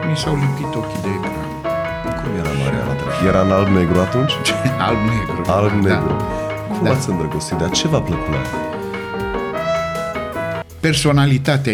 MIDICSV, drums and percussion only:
0, 0, Header, 1, 2, 480
1, 0, Start_track
1, 0, Key_signature, 5, "minor"
1, 0, Tempo, 404858
1, 30, Time_signature, 4, 2, 24, 8
1, 12591, End_track
2, 0, Start_track
2, 0, Title_t, "Drums"
2, 23, Note_on_c, 9, 63, 35
2, 29, Note_on_c, 9, 65, 82
2, 38, Note_on_c, 9, 75, 65
2, 142, Note_off_c, 9, 63, 0
2, 148, Note_off_c, 9, 65, 0
2, 157, Note_off_c, 9, 75, 0
2, 261, Note_on_c, 9, 63, 35
2, 380, Note_off_c, 9, 63, 0
2, 495, Note_on_c, 9, 63, 85
2, 509, Note_on_c, 9, 65, 95
2, 509, Note_on_c, 9, 66, 58
2, 511, Note_on_c, 9, 75, 70
2, 614, Note_off_c, 9, 63, 0
2, 628, Note_off_c, 9, 65, 0
2, 628, Note_off_c, 9, 66, 0
2, 629, Note_off_c, 9, 75, 0
2, 739, Note_on_c, 9, 63, 37
2, 858, Note_off_c, 9, 63, 0
2, 977, Note_on_c, 9, 63, 33
2, 989, Note_on_c, 9, 65, 69
2, 1095, Note_off_c, 9, 63, 0
2, 1107, Note_off_c, 9, 65, 0
2, 1218, Note_on_c, 9, 63, 35
2, 1337, Note_off_c, 9, 63, 0
2, 1456, Note_on_c, 9, 63, 34
2, 1461, Note_on_c, 9, 65, 90
2, 1461, Note_on_c, 9, 66, 86
2, 1471, Note_on_c, 9, 75, 73
2, 1575, Note_off_c, 9, 63, 0
2, 1580, Note_off_c, 9, 65, 0
2, 1580, Note_off_c, 9, 66, 0
2, 1590, Note_off_c, 9, 75, 0
2, 1698, Note_on_c, 9, 63, 83
2, 1703, Note_on_c, 9, 65, 64
2, 1817, Note_off_c, 9, 63, 0
2, 1821, Note_off_c, 9, 65, 0
2, 1939, Note_on_c, 9, 63, 35
2, 1950, Note_on_c, 9, 65, 61
2, 2057, Note_off_c, 9, 63, 0
2, 2068, Note_off_c, 9, 65, 0
2, 2181, Note_on_c, 9, 63, 35
2, 2187, Note_on_c, 9, 65, 86
2, 2191, Note_on_c, 9, 75, 62
2, 2299, Note_off_c, 9, 63, 0
2, 2306, Note_off_c, 9, 65, 0
2, 2310, Note_off_c, 9, 75, 0
2, 2418, Note_on_c, 9, 63, 88
2, 2427, Note_on_c, 9, 66, 60
2, 2537, Note_off_c, 9, 63, 0
2, 2545, Note_off_c, 9, 66, 0
2, 2664, Note_on_c, 9, 65, 70
2, 2782, Note_off_c, 9, 65, 0
2, 2903, Note_on_c, 9, 63, 33
2, 2903, Note_on_c, 9, 64, 80
2, 2907, Note_on_c, 9, 65, 92
2, 2910, Note_on_c, 9, 75, 63
2, 3021, Note_off_c, 9, 63, 0
2, 3021, Note_off_c, 9, 64, 0
2, 3026, Note_off_c, 9, 65, 0
2, 3028, Note_off_c, 9, 75, 0
2, 3143, Note_on_c, 9, 63, 34
2, 3262, Note_off_c, 9, 63, 0
2, 3380, Note_on_c, 9, 63, 80
2, 3390, Note_on_c, 9, 65, 65
2, 3390, Note_on_c, 9, 66, 86
2, 3499, Note_off_c, 9, 63, 0
2, 3509, Note_off_c, 9, 65, 0
2, 3509, Note_off_c, 9, 66, 0
2, 3624, Note_on_c, 9, 63, 36
2, 3743, Note_off_c, 9, 63, 0
2, 3866, Note_on_c, 9, 63, 32
2, 3870, Note_on_c, 9, 75, 64
2, 3871, Note_on_c, 9, 65, 82
2, 3984, Note_off_c, 9, 63, 0
2, 3989, Note_off_c, 9, 75, 0
2, 3990, Note_off_c, 9, 65, 0
2, 4105, Note_on_c, 9, 63, 36
2, 4224, Note_off_c, 9, 63, 0
2, 4344, Note_on_c, 9, 65, 94
2, 4344, Note_on_c, 9, 66, 58
2, 4345, Note_on_c, 9, 63, 90
2, 4356, Note_on_c, 9, 75, 65
2, 4462, Note_off_c, 9, 65, 0
2, 4462, Note_off_c, 9, 66, 0
2, 4464, Note_off_c, 9, 63, 0
2, 4474, Note_off_c, 9, 75, 0
2, 4588, Note_on_c, 9, 63, 37
2, 4707, Note_off_c, 9, 63, 0
2, 4828, Note_on_c, 9, 65, 71
2, 4831, Note_on_c, 9, 63, 34
2, 4947, Note_off_c, 9, 65, 0
2, 4950, Note_off_c, 9, 63, 0
2, 5069, Note_on_c, 9, 63, 32
2, 5188, Note_off_c, 9, 63, 0
2, 5309, Note_on_c, 9, 65, 86
2, 5309, Note_on_c, 9, 66, 87
2, 5312, Note_on_c, 9, 63, 32
2, 5315, Note_on_c, 9, 75, 67
2, 5428, Note_off_c, 9, 65, 0
2, 5428, Note_off_c, 9, 66, 0
2, 5431, Note_off_c, 9, 63, 0
2, 5434, Note_off_c, 9, 75, 0
2, 5545, Note_on_c, 9, 63, 84
2, 5557, Note_on_c, 9, 65, 67
2, 5663, Note_off_c, 9, 63, 0
2, 5676, Note_off_c, 9, 65, 0
2, 5792, Note_on_c, 9, 65, 64
2, 5793, Note_on_c, 9, 63, 34
2, 5794, Note_on_c, 9, 60, 75
2, 5910, Note_off_c, 9, 65, 0
2, 5912, Note_off_c, 9, 63, 0
2, 5913, Note_off_c, 9, 60, 0
2, 6027, Note_on_c, 9, 65, 96
2, 6030, Note_on_c, 9, 63, 35
2, 6033, Note_on_c, 9, 60, 33
2, 6038, Note_on_c, 9, 75, 67
2, 6145, Note_off_c, 9, 65, 0
2, 6149, Note_off_c, 9, 63, 0
2, 6151, Note_off_c, 9, 60, 0
2, 6156, Note_off_c, 9, 75, 0
2, 6270, Note_on_c, 9, 60, 63
2, 6270, Note_on_c, 9, 63, 80
2, 6271, Note_on_c, 9, 66, 61
2, 6389, Note_off_c, 9, 60, 0
2, 6389, Note_off_c, 9, 63, 0
2, 6389, Note_off_c, 9, 66, 0
2, 6511, Note_on_c, 9, 65, 68
2, 6516, Note_on_c, 9, 60, 38
2, 6630, Note_off_c, 9, 65, 0
2, 6635, Note_off_c, 9, 60, 0
2, 6747, Note_on_c, 9, 65, 88
2, 6748, Note_on_c, 9, 63, 35
2, 6748, Note_on_c, 9, 64, 79
2, 6750, Note_on_c, 9, 60, 68
2, 6758, Note_on_c, 9, 75, 67
2, 6865, Note_off_c, 9, 65, 0
2, 6866, Note_off_c, 9, 63, 0
2, 6866, Note_off_c, 9, 64, 0
2, 6868, Note_off_c, 9, 60, 0
2, 6877, Note_off_c, 9, 75, 0
2, 6993, Note_on_c, 9, 63, 33
2, 7112, Note_off_c, 9, 63, 0
2, 7229, Note_on_c, 9, 63, 83
2, 7230, Note_on_c, 9, 60, 32
2, 7230, Note_on_c, 9, 61, 73
2, 7230, Note_on_c, 9, 65, 72
2, 7230, Note_on_c, 9, 66, 86
2, 7348, Note_off_c, 9, 63, 0
2, 7348, Note_off_c, 9, 65, 0
2, 7348, Note_off_c, 9, 66, 0
2, 7349, Note_off_c, 9, 60, 0
2, 7349, Note_off_c, 9, 61, 0
2, 7466, Note_on_c, 9, 60, 33
2, 7467, Note_on_c, 9, 63, 31
2, 7585, Note_off_c, 9, 60, 0
2, 7586, Note_off_c, 9, 63, 0
2, 7703, Note_on_c, 9, 65, 84
2, 7707, Note_on_c, 9, 60, 74
2, 7712, Note_on_c, 9, 63, 37
2, 7720, Note_on_c, 9, 75, 61
2, 7822, Note_off_c, 9, 65, 0
2, 7825, Note_off_c, 9, 60, 0
2, 7831, Note_off_c, 9, 63, 0
2, 7839, Note_off_c, 9, 75, 0
2, 7943, Note_on_c, 9, 60, 31
2, 7954, Note_on_c, 9, 63, 34
2, 8062, Note_off_c, 9, 60, 0
2, 8072, Note_off_c, 9, 63, 0
2, 8186, Note_on_c, 9, 65, 87
2, 8186, Note_on_c, 9, 66, 61
2, 8192, Note_on_c, 9, 60, 60
2, 8197, Note_on_c, 9, 75, 64
2, 8198, Note_on_c, 9, 63, 90
2, 8305, Note_off_c, 9, 65, 0
2, 8305, Note_off_c, 9, 66, 0
2, 8311, Note_off_c, 9, 60, 0
2, 8315, Note_off_c, 9, 75, 0
2, 8316, Note_off_c, 9, 63, 0
2, 8433, Note_on_c, 9, 60, 38
2, 8436, Note_on_c, 9, 63, 35
2, 8552, Note_off_c, 9, 60, 0
2, 8554, Note_off_c, 9, 63, 0
2, 8670, Note_on_c, 9, 60, 65
2, 8673, Note_on_c, 9, 65, 68
2, 8674, Note_on_c, 9, 63, 34
2, 8789, Note_off_c, 9, 60, 0
2, 8792, Note_off_c, 9, 63, 0
2, 8792, Note_off_c, 9, 65, 0
2, 8909, Note_on_c, 9, 63, 35
2, 8917, Note_on_c, 9, 65, 81
2, 9028, Note_off_c, 9, 63, 0
2, 9036, Note_off_c, 9, 65, 0
2, 9153, Note_on_c, 9, 60, 33
2, 9153, Note_on_c, 9, 61, 79
2, 9153, Note_on_c, 9, 75, 62
2, 9155, Note_on_c, 9, 65, 90
2, 9271, Note_off_c, 9, 60, 0
2, 9271, Note_off_c, 9, 61, 0
2, 9272, Note_off_c, 9, 75, 0
2, 9274, Note_off_c, 9, 65, 0
2, 9390, Note_on_c, 9, 63, 76
2, 9392, Note_on_c, 9, 66, 88
2, 9399, Note_on_c, 9, 60, 31
2, 9509, Note_off_c, 9, 63, 0
2, 9510, Note_off_c, 9, 66, 0
2, 9518, Note_off_c, 9, 60, 0
2, 9632, Note_on_c, 9, 65, 61
2, 9638, Note_on_c, 9, 63, 37
2, 9639, Note_on_c, 9, 60, 71
2, 9750, Note_off_c, 9, 65, 0
2, 9756, Note_off_c, 9, 63, 0
2, 9757, Note_off_c, 9, 60, 0
2, 9870, Note_on_c, 9, 65, 91
2, 9874, Note_on_c, 9, 63, 33
2, 9875, Note_on_c, 9, 75, 65
2, 9883, Note_on_c, 9, 60, 31
2, 9989, Note_off_c, 9, 65, 0
2, 9993, Note_off_c, 9, 63, 0
2, 9993, Note_off_c, 9, 75, 0
2, 10001, Note_off_c, 9, 60, 0
2, 10106, Note_on_c, 9, 66, 57
2, 10116, Note_on_c, 9, 63, 89
2, 10124, Note_on_c, 9, 60, 62
2, 10225, Note_off_c, 9, 66, 0
2, 10235, Note_off_c, 9, 63, 0
2, 10243, Note_off_c, 9, 60, 0
2, 10348, Note_on_c, 9, 65, 72
2, 10364, Note_on_c, 9, 60, 35
2, 10466, Note_off_c, 9, 65, 0
2, 10482, Note_off_c, 9, 60, 0
2, 10594, Note_on_c, 9, 63, 33
2, 10594, Note_on_c, 9, 64, 78
2, 10595, Note_on_c, 9, 75, 68
2, 10598, Note_on_c, 9, 65, 86
2, 10603, Note_on_c, 9, 60, 62
2, 10713, Note_off_c, 9, 63, 0
2, 10713, Note_off_c, 9, 64, 0
2, 10713, Note_off_c, 9, 75, 0
2, 10717, Note_off_c, 9, 65, 0
2, 10721, Note_off_c, 9, 60, 0
2, 10835, Note_on_c, 9, 63, 31
2, 10835, Note_on_c, 9, 64, 66
2, 10954, Note_off_c, 9, 63, 0
2, 10954, Note_off_c, 9, 64, 0
2, 11074, Note_on_c, 9, 63, 80
2, 11076, Note_on_c, 9, 60, 30
2, 11076, Note_on_c, 9, 61, 72
2, 11076, Note_on_c, 9, 65, 71
2, 11076, Note_on_c, 9, 66, 88
2, 11192, Note_off_c, 9, 63, 0
2, 11194, Note_off_c, 9, 65, 0
2, 11194, Note_off_c, 9, 66, 0
2, 11195, Note_off_c, 9, 60, 0
2, 11195, Note_off_c, 9, 61, 0
2, 11313, Note_on_c, 9, 63, 34
2, 11318, Note_on_c, 9, 60, 32
2, 11431, Note_off_c, 9, 63, 0
2, 11437, Note_off_c, 9, 60, 0
2, 11554, Note_on_c, 9, 75, 60
2, 11555, Note_on_c, 9, 60, 75
2, 11557, Note_on_c, 9, 65, 82
2, 11673, Note_off_c, 9, 60, 0
2, 11673, Note_off_c, 9, 75, 0
2, 11675, Note_off_c, 9, 65, 0
2, 11791, Note_on_c, 9, 63, 35
2, 11794, Note_on_c, 9, 60, 31
2, 11909, Note_off_c, 9, 63, 0
2, 11913, Note_off_c, 9, 60, 0
2, 12029, Note_on_c, 9, 63, 85
2, 12035, Note_on_c, 9, 65, 90
2, 12035, Note_on_c, 9, 66, 61
2, 12037, Note_on_c, 9, 75, 70
2, 12040, Note_on_c, 9, 60, 58
2, 12147, Note_off_c, 9, 63, 0
2, 12154, Note_off_c, 9, 65, 0
2, 12154, Note_off_c, 9, 66, 0
2, 12155, Note_off_c, 9, 75, 0
2, 12159, Note_off_c, 9, 60, 0
2, 12265, Note_on_c, 9, 63, 36
2, 12274, Note_on_c, 9, 60, 38
2, 12384, Note_off_c, 9, 63, 0
2, 12393, Note_off_c, 9, 60, 0
2, 12508, Note_on_c, 9, 63, 34
2, 12509, Note_on_c, 9, 65, 72
2, 12510, Note_on_c, 9, 60, 65
2, 12591, Note_off_c, 9, 60, 0
2, 12591, Note_off_c, 9, 63, 0
2, 12591, Note_off_c, 9, 65, 0
2, 12591, End_track
0, 0, End_of_file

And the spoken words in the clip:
mi s-au lipit ochii de ecran. Cum era Maria la televizor? Era în alb-negru atunci? Alb-negru. era, Alb-negru. Da. Cum Da. v-ați îndrăgostit de ea? Ce v-a plăcut la ea? Personalitatea